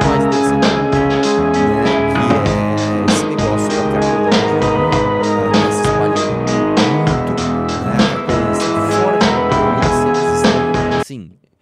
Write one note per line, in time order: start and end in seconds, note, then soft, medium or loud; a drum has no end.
0.00 0.25 C#2 loud
0.00 1.55 C#3 medium
0.00 0.63 G#3 medium
0.00 0.64 C#4 medium
0.00 0.94 E4 medium
0.00 2.15 G#4 medium
0.00 2.43 C#5 medium
0.00 2.42 E6 medium
0.00 kick loud
0.00 closed hi-hat medium
0.04 0.31 A#4 loud
0.32 2.12 G#4 medium
0.32 closed hi-hat medium
0.46 0.82 C#2 medium
0.62 1.24 G#3 medium
0.62 snare loud
0.62 closed hi-hat medium
0.92 1.16 C#2 loud
0.92 1.54 C#4 medium
0.92 kick medium
0.92 closed hi-hat medium
1.09 snare soft
1.23 3.08 G#3 medium
1.23 closed hi-hat loud
1.37 1.68 E2 medium
1.53 2.47 C#4 medium
1.53 closed hi-hat medium
1.68 1.92 C#2 medium
1.85 2.46 E4 medium
1.85 snare medium
1.97 2.12 D#1 medium
2.15 2.29 E1 medium
2.15 4.62 G#4 medium
2.15 mid tom medium
2.30 2.44 G1 medium
2.30 floor tom medium
2.46 2.92 G#1 medium
2.46 4.00 G#2 medium
2.46 6.91 G#3 medium
2.46 6.91 D#5 medium
2.46 6.91 D#6 medium
2.46 kick loud
2.46 closed hi-hat medium
2.77 closed hi-hat medium
2.92 3.16 G1 medium
3.08 3.70 D#3 medium
3.08 snare loud
3.08 closed hi-hat medium
3.37 3.62 G#1 medium
3.37 4.01 G#3 medium
3.37 3.66 D#4 medium
3.37 kick medium
3.37 closed hi-hat medium
3.69 5.23 D#3 medium
3.69 3.97 G4 medium
3.69 closed hi-hat medium
3.85 4.08 C#2 medium
3.98 5.85 G#3 medium
3.98 4.30 G#4 medium
3.98 closed hi-hat medium
4.28 4.78 G#1 medium
4.28 4.57 A#4 medium
4.28 closed hi-hat medium
4.32 6.77 B3 medium
4.32 snare loud
4.61 6.15 D#4 medium
4.61 4.68 B4 loud
4.61 kick medium
4.61 closed hi-hat medium
4.69 4.75 A#4 medium
4.75 4.88 D#2 medium
4.75 4.90 B4 loud
4.91 5.16 G#1 medium
4.91 6.45 G#2 medium
4.91 5.23 B4 loud
4.91 kick loud
4.91 closed hi-hat medium
5.21 5.53 A#4 medium
5.21 closed hi-hat medium
5.38 5.73 G#1 medium
5.51 6.14 D#3 medium
5.51 6.15 G#4 medium
5.51 snare loud
5.51 closed hi-hat medium
5.84 6.08 G#1 medium
5.84 6.46 G#3 medium
5.84 kick medium
5.84 closed hi-hat medium
6.13 7.07 D#3 medium
6.13 7.02 D#4 medium
6.13 closed hi-hat loud
6.29 6.61 B1 medium
6.47 8.28 G#3 medium
6.47 closed hi-hat medium
6.61 6.84 G#1 medium
6.76 9.21 B3 medium
6.76 snare loud
6.76 closed hi-hat loud
7.06 7.30 E1 loud
7.06 7.37 E2 medium
7.06 11.03 G#3 medium
7.06 11.03 E5 medium
7.06 11.03 E6 medium
7.06 kick medium
7.06 closed hi-hat medium
7.37 7.86 E1 medium
7.37 8.90 E2 medium
7.37 closed hi-hat medium
7.68 closed hi-hat medium
7.84 8.07 C#2 medium
7.99 8.60 E3 medium
7.99 snare loud
7.99 closed hi-hat medium
8.28 8.52 E1 medium
8.28 8.89 G#3 medium
8.28 8.91 E4 medium
8.28 kick medium
8.28 closed hi-hat medium
8.60 10.14 E3 medium
8.60 closed hi-hat medium
8.76 8.99 G#1 medium
8.89 10.44 G#3 medium
8.89 9.21 G#4 medium
8.89 closed hi-hat medium
9.20 9.70 E1 medium
9.20 10.74 B3 medium
9.20 9.35 A#4 loud
9.20 snare loud
9.20 closed hi-hat medium
9.36 9.52 B4 medium
9.49 11.03 E4 medium
9.49 9.82 G4 medium
9.49 kick medium
9.49 closed hi-hat medium
9.68 9.80 B1 medium
9.80 10.06 E1 loud
9.80 11.03 E2 medium
9.80 11.03 G#4 medium
9.80 kick loud
9.80 closed hi-hat medium
10.14 closed hi-hat medium
10.27 10.63 E1 medium
10.44 11.03 E3 medium
10.44 snare loud
10.44 closed hi-hat medium
10.74 10.98 E1 loud
10.74 11.03 G#3 medium
10.74 kick medium
10.74 closed hi-hat medium
10.90 snare soft